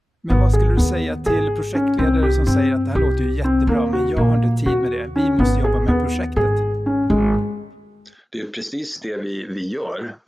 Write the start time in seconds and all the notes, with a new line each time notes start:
0.30 G#1 B3
0.53 G#4
0.77 D#2 B3
1.26 G#1 G#4
1.75 C#4
1.99 C2 C4
2.23 G4
2.47 G2 C4
2.95 C2 G4
3.44 C4
3.67 D#2 A#3
3.93 F#4
4.17 A#1 A#3
4.66 D#2 F#4
5.16 C#4
5.39 G#1 B3
5.64 G#4
5.88 D#2 B3
6.36 G#1 G#4
6.86 C#4
7.10 G#1 G#3